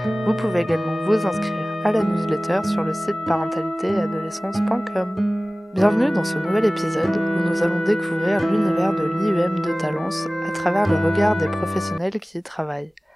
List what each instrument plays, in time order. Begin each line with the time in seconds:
Already playing: nylon-string guitar B2, oboe D#5
0.04 nylon-string guitar A3
0.67 nylon-string guitar E3, oboe D#5
1.33 nylon-string guitar G#3
1.98 nylon-string guitar G#3 G#4, oboe E5
2.63 nylon-string guitar G#3
3.26 nylon-string guitar E4
3.89 nylon-string guitar G#3
4.54 nylon-string guitar G#3 G#4
5.17 nylon-string guitar G#3
5.78 nylon-string guitar E3 G3 E4, oboe B4
6.45 oboe A4
7.03 nylon-string guitar E3 G3 E4, oboe B4
8.39 nylon-string guitar E3 G3 E4, oboe E5
9.67 oboe C5
9.97 oboe D5
10.28 oboe C5
10.85 nylon-string guitar G2 G3
10.89 nylon-string guitar E4, oboe B4
11.47 oboe D5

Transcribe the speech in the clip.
Vous pouvez également vous inscrire à la newsletter sur le site parentalité-adolescence.com. Bienvenue dans ce nouvel épisode où nous allons découvrir l'univers de l'IUM de Talence à travers le regard des professionnels qui y travaillent.